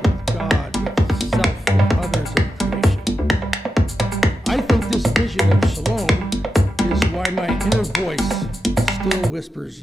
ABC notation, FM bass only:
X:1
M:4/4
L:1/16
Q:1/4=129
K:Cmix
V:1 name="FM bass" clef=bass
G,,,4- G,,, z G,,, z D,,, z G,,, G,,,3 G,,2 | G,,,4- G,,, z G,,, z G,, z G,,, D,,2 C,, z2 | G,,,4- G,,, z G,,, z D,,, z G,,, G,,,3 G,,2 | G,,,4- G,,, z G,,, z G,, z G,,, D,,2 C,, z2 |
G,,,4- G,,, z G,,, z D,,, z G,,, G,,,4 F,,, |]